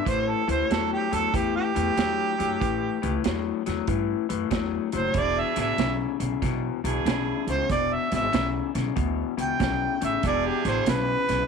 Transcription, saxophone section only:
5.15 D4 E4 G#4
6.84 D4 E4 G#4
10.24 D4 E4 G#4

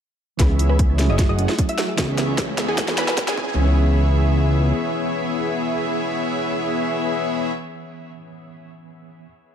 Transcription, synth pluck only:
0.40 B4 B5
0.69 B4 B5
1.10 D#5 D#6
1.29 D#5 D#6
1.69 E5 E6
2.68 G#4 G#5
2.98 B4 B5
3.28 G#4 G#5
3.38 G#5

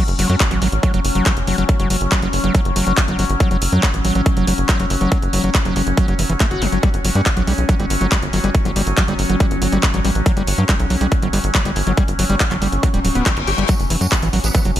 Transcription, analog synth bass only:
0.08 F#1
0.19 F#1
0.30 F#2
0.51 A1
0.62 A1
0.72 A1
0.94 F#1
1.05 F#1
1.15 F#1
1.37 F#1
1.47 F#1
1.58 F#1
1.80 F#1
1.90 F#1
2.01 F#1
2.22 F#1
2.33 F#1
2.44 F#1
2.65 F#1
2.76 F#1
2.87 F#1
3.08 G1
3.19 G1
3.30 G1
3.51 F#1
3.62 F#1
3.72 F#2
3.94 A1
4.05 A1
4.15 A1
4.37 F#1
4.47 F#1
4.58 F#1
4.80 F#1
4.90 F#1
5.01 F#1
5.22 F#1
5.33 F#1
5.44 F#1
5.65 F#1
5.76 F#1
5.87 F#1
6.08 F#1
6.19 F#1
6.30 F#1
6.51 G1
6.62 G1
6.72 G1
6.94 G1
7.05 G1
7.15 G2
7.37 B1
7.47 B1
7.58 B1
7.80 G1
7.90 G1
8.01 G1
8.22 G1
8.33 G1
8.44 G1
8.65 G1
8.76 G1
8.87 G1
9.08 G1
9.19 G1
9.30 G1
9.51 G1
9.62 G1
9.72 G1
9.94 A1
10.05 A1
10.15 A1
10.37 G1
10.47 G1
10.58 G2
10.80 B1
10.90 B1
11.01 B1
11.22 G1
11.33 G1
11.44 G1
11.65 G1
11.76 G1
11.87 G1
12.08 G1
12.19 G1
12.30 G1
12.51 G1
12.62 G1
12.72 G1
12.94 D1
13.05 D1
13.15 D1
13.37 G1
13.47 G1
13.58 G1
13.80 F#1
13.90 F#1
14.01 F#2
14.22 A1
14.33 A1
14.44 A1
14.65 F#1
14.76 F#1

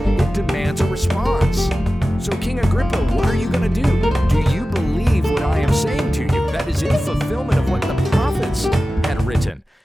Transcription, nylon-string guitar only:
0.04 G3 A#3 D4 A4
0.18 F3 F4
0.34 A3
0.48 G4
0.65 A3
0.79 C3 A4
1.10 A3
1.25 A#4
1.41 F3 A4
1.55 A3 G4
1.73 F4
1.87 A3
2.01 C3
2.32 A3
2.63 F2
2.78 F3 F4
2.95 E4
3.11 F4
3.18 G4
3.25 C3 A4
3.42 G4
3.55 F3
3.71 A3
3.85 F3 A4
4.01 A3 A#4
4.11 C5
4.17 F4
4.34 A#4
4.41 A#4
4.47 C3 C5
4.77 A3
4.93 F4
5.07 D3
5.23 F3 A4
5.39 F4
5.56 G4
5.63 A4
5.68 A2 A#4
5.87 A4
5.98 F3
6.14 G3
6.29 D3 A#4
6.44 D4 C#5
6.56 D5
6.78 C#5
6.85 C#5
6.91 A2 D5
6.98 C#5
7.07 D5
7.21 D4
7.37 F4
7.50 C3 G3 A#3 E4
7.66 G3 F#4
7.83 E4
7.98 F#4
8.05 G4
8.13 G2 A4
8.28 G4
8.35 F#4
8.42 C3 E4
8.58 A#2
8.64 G4
8.72 A2 A4
8.89 E3
9.34 E2

